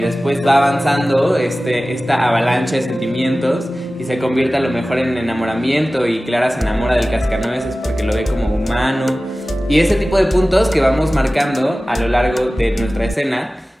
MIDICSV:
0, 0, Header, 1, 5, 480
1, 0, Start_track
1, 0, Tempo, 821918
1, 20, Time_signature, 4, 2, 24, 8
1, 7673, End_track
2, 0, Start_track
2, 0, Title_t, "Tine electric piano"
2, 0, Program_c, 0, 4
2, 0, Control_c, 0, 64, 127
2, 15, Note_on_c, 0, 74, 97
2, 20, Note_on_c, 0, 53, 55
2, 23, Note_on_c, 0, 57, 46
2, 25, Note_on_c, 0, 47, 48
2, 27, Note_on_c, 0, 64, 57
2, 28, Note_on_c, 0, 65, 80
2, 248, Note_off_c, 0, 65, 0
2, 253, Note_on_c, 0, 72, 94
2, 260, Note_off_c, 0, 64, 0
2, 265, Note_off_c, 0, 74, 0
2, 267, Note_on_c, 0, 64, 73
2, 717, Note_off_c, 0, 53, 0
2, 718, Note_off_c, 0, 57, 0
2, 719, Note_off_c, 0, 47, 0
2, 720, Note_off_c, 0, 64, 0
2, 733, Note_on_c, 0, 71, 91
2, 747, Note_on_c, 0, 62, 69
2, 751, Note_off_c, 0, 72, 0
2, 1440, Note_off_c, 0, 62, 0
2, 1454, Note_on_c, 0, 70, 81
2, 1458, Note_on_c, 0, 54, 56
2, 1462, Note_on_c, 0, 61, 64
2, 1465, Note_on_c, 0, 65, 58
2, 1467, Control_c, 0, 64, 0
2, 1479, Note_off_c, 0, 71, 0
2, 1558, Control_c, 0, 64, 127
2, 1687, Note_off_c, 0, 61, 0
2, 1693, Note_on_c, 0, 72, 84
2, 1700, Note_off_c, 0, 65, 0
2, 1705, Note_off_c, 0, 70, 0
2, 1707, Note_on_c, 0, 65, 63
2, 1779, Note_off_c, 0, 54, 0
2, 1938, Note_on_c, 0, 53, 54
2, 1942, Note_on_c, 0, 60, 48
2, 1946, Note_on_c, 0, 64, 56
2, 1948, Control_c, 0, 64, 0
2, 2062, Control_c, 0, 64, 127
2, 3114, Note_off_c, 0, 72, 0
2, 3120, Note_off_c, 0, 65, 0
2, 3836, Note_off_c, 0, 53, 0
2, 3838, Note_off_c, 0, 60, 0
2, 3840, Note_off_c, 0, 64, 0
2, 3859, Note_on_c, 0, 76, 94
2, 3861, Note_on_c, 0, 55, 50
2, 3865, Note_on_c, 0, 71, 48
2, 3868, Note_on_c, 0, 60, 56
2, 3869, Control_c, 0, 64, 0
2, 3870, Note_on_c, 0, 67, 78
2, 3976, Control_c, 0, 64, 127
2, 4202, Note_off_c, 0, 67, 0
2, 4209, Note_off_c, 0, 76, 0
2, 4216, Note_on_c, 0, 76, 92
2, 4229, Note_on_c, 0, 67, 72
2, 4561, Note_off_c, 0, 67, 0
2, 4575, Note_on_c, 0, 74, 93
2, 4588, Note_on_c, 0, 65, 75
2, 4589, Note_off_c, 0, 76, 0
2, 4684, Note_off_c, 0, 74, 0
2, 4694, Note_off_c, 0, 65, 0
2, 4815, Note_on_c, 0, 72, 87
2, 4828, Note_on_c, 0, 64, 67
2, 5281, Note_off_c, 0, 64, 0
2, 5296, Note_on_c, 0, 69, 87
2, 5302, Note_off_c, 0, 60, 0
2, 5309, Note_on_c, 0, 60, 67
2, 5312, Note_off_c, 0, 72, 0
2, 5528, Note_off_c, 0, 60, 0
2, 5537, Note_on_c, 0, 74, 89
2, 5545, Note_off_c, 0, 69, 0
2, 5550, Note_on_c, 0, 65, 70
2, 5646, Note_off_c, 0, 74, 0
2, 5656, Note_off_c, 0, 65, 0
2, 5757, Note_off_c, 0, 55, 0
2, 5759, Note_off_c, 0, 71, 0
2, 5776, Note_on_c, 0, 72, 80
2, 5782, Note_on_c, 0, 55, 51
2, 5785, Note_on_c, 0, 57, 47
2, 5788, Note_on_c, 0, 64, 63
2, 5789, Control_c, 0, 64, 0
2, 5902, Control_c, 0, 64, 127
2, 7435, Note_off_c, 0, 72, 0
2, 7438, Note_off_c, 0, 55, 0
2, 7440, Note_off_c, 0, 57, 0
2, 7441, Note_off_c, 0, 64, 0
2, 7458, Note_on_c, 0, 55, 57
2, 7461, Note_on_c, 0, 57, 49
2, 7463, Note_on_c, 0, 59, 48
2, 7466, Note_on_c, 0, 64, 63
2, 7468, Control_c, 0, 64, 0
2, 7566, Control_c, 0, 64, 127
2, 7673, Note_off_c, 0, 55, 0
2, 7673, Note_off_c, 0, 57, 0
2, 7673, Note_off_c, 0, 59, 0
2, 7673, Note_off_c, 0, 64, 0
2, 7673, End_track
3, 0, Start_track
3, 0, Title_t, "Ambient pad"
3, 0, Program_c, 1, 92
3, 0, Note_on_c, 1, 43, 82
3, 0, Note_on_c, 1, 47, 68
3, 0, Note_on_c, 1, 50, 75
3, 0, Note_on_c, 1, 53, 89
3, 0, Note_on_c, 1, 57, 71
3, 1436, Note_off_c, 1, 57, 0
3, 1437, Note_off_c, 1, 53, 0
3, 1443, Note_off_c, 1, 43, 0
3, 1443, Note_off_c, 1, 47, 0
3, 1443, Note_off_c, 1, 50, 0
3, 1940, Note_on_c, 1, 41, 78
3, 1940, Note_on_c, 1, 53, 75
3, 1940, Note_on_c, 1, 57, 72
3, 1940, Note_on_c, 1, 60, 74
3, 1940, Note_on_c, 1, 62, 92
3, 3841, Note_off_c, 1, 41, 0
3, 3841, Note_off_c, 1, 53, 0
3, 3841, Note_off_c, 1, 62, 0
3, 3860, Note_on_c, 1, 55, 70
3, 3860, Note_on_c, 1, 76, 85
3, 5757, Note_off_c, 1, 60, 0
3, 5761, Note_off_c, 1, 76, 0
3, 5779, Note_on_c, 1, 67, 85
3, 5780, Note_on_c, 1, 64, 81
3, 7437, Note_off_c, 1, 55, 0
3, 7443, Note_off_c, 1, 64, 0
3, 7460, Note_on_c, 1, 50, 80
3, 7460, Note_on_c, 1, 71, 73
3, 7673, Note_off_c, 1, 50, 0
3, 7673, Note_off_c, 1, 57, 0
3, 7673, Note_off_c, 1, 67, 0
3, 7673, Note_off_c, 1, 71, 0
3, 7673, End_track
4, 0, Start_track
4, 0, Title_t, "Analog synth bass"
4, 0, Program_c, 2, 38
4, 3860, Note_on_c, 2, 33, 102
4, 4240, Note_off_c, 2, 33, 0
4, 4462, Note_on_c, 2, 35, 45
4, 4509, Note_off_c, 2, 35, 0
4, 4582, Note_on_c, 2, 35, 95
4, 4772, Note_off_c, 2, 35, 0
4, 4822, Note_on_c, 2, 33, 83
4, 5011, Note_off_c, 2, 33, 0
4, 5063, Note_on_c, 2, 31, 98
4, 5157, Note_off_c, 2, 31, 0
4, 5541, Note_on_c, 2, 31, 89
4, 5780, Note_on_c, 2, 29, 114
4, 5789, Note_off_c, 2, 31, 0
4, 5970, Note_off_c, 2, 29, 0
4, 6142, Note_on_c, 2, 33, 87
4, 6521, Note_off_c, 2, 33, 0
4, 6982, Note_on_c, 2, 31, 95
4, 7171, Note_off_c, 2, 31, 0
4, 7222, Note_on_c, 2, 29, 52
4, 7269, Note_off_c, 2, 29, 0
4, 7342, Note_on_c, 2, 29, 83
4, 7436, Note_off_c, 2, 29, 0
4, 7462, Note_on_c, 2, 31, 91
4, 7673, Note_off_c, 2, 31, 0
4, 7673, End_track
5, 0, Start_track
5, 0, Title_t, "Drums"
5, 3860, Note_on_c, 9, 36, 110
5, 3861, Note_on_c, 9, 42, 63
5, 3918, Note_off_c, 9, 36, 0
5, 3920, Note_off_c, 9, 42, 0
5, 4101, Note_on_c, 9, 42, 69
5, 4160, Note_off_c, 9, 42, 0
5, 4220, Note_on_c, 9, 36, 78
5, 4278, Note_off_c, 9, 36, 0
5, 4340, Note_on_c, 9, 42, 56
5, 4345, Note_on_c, 9, 37, 104
5, 4398, Note_off_c, 9, 42, 0
5, 4404, Note_off_c, 9, 37, 0
5, 4581, Note_on_c, 9, 42, 52
5, 4639, Note_off_c, 9, 42, 0
5, 4662, Note_on_c, 9, 42, 51
5, 4720, Note_off_c, 9, 42, 0
5, 4741, Note_on_c, 9, 42, 52
5, 4799, Note_off_c, 9, 42, 0
5, 4821, Note_on_c, 9, 36, 87
5, 4825, Note_on_c, 9, 42, 62
5, 4880, Note_off_c, 9, 36, 0
5, 4884, Note_off_c, 9, 42, 0
5, 4941, Note_on_c, 9, 36, 82
5, 4999, Note_off_c, 9, 36, 0
5, 5060, Note_on_c, 9, 42, 59
5, 5118, Note_off_c, 9, 42, 0
5, 5301, Note_on_c, 9, 42, 78
5, 5304, Note_on_c, 9, 37, 108
5, 5360, Note_off_c, 9, 42, 0
5, 5363, Note_off_c, 9, 37, 0
5, 5539, Note_on_c, 9, 42, 67
5, 5598, Note_off_c, 9, 42, 0
5, 5780, Note_on_c, 9, 36, 106
5, 5781, Note_on_c, 9, 42, 65
5, 5838, Note_off_c, 9, 36, 0
5, 5839, Note_off_c, 9, 42, 0
5, 6019, Note_on_c, 9, 36, 81
5, 6021, Note_on_c, 9, 42, 70
5, 6078, Note_off_c, 9, 36, 0
5, 6079, Note_off_c, 9, 42, 0
5, 6259, Note_on_c, 9, 42, 59
5, 6264, Note_on_c, 9, 37, 102
5, 6317, Note_off_c, 9, 42, 0
5, 6323, Note_off_c, 9, 37, 0
5, 6499, Note_on_c, 9, 36, 94
5, 6500, Note_on_c, 9, 42, 50
5, 6558, Note_off_c, 9, 36, 0
5, 6558, Note_off_c, 9, 42, 0
5, 6581, Note_on_c, 9, 42, 53
5, 6639, Note_off_c, 9, 42, 0
5, 6660, Note_on_c, 9, 42, 50
5, 6718, Note_off_c, 9, 42, 0
5, 6745, Note_on_c, 9, 42, 59
5, 6804, Note_off_c, 9, 42, 0
5, 6981, Note_on_c, 9, 42, 59
5, 7039, Note_off_c, 9, 42, 0
5, 7222, Note_on_c, 9, 42, 69
5, 7225, Note_on_c, 9, 37, 110
5, 7280, Note_off_c, 9, 42, 0
5, 7283, Note_off_c, 9, 37, 0
5, 7341, Note_on_c, 9, 36, 95
5, 7400, Note_off_c, 9, 36, 0
5, 7460, Note_on_c, 9, 42, 63
5, 7519, Note_off_c, 9, 42, 0
5, 7673, End_track
0, 0, End_of_file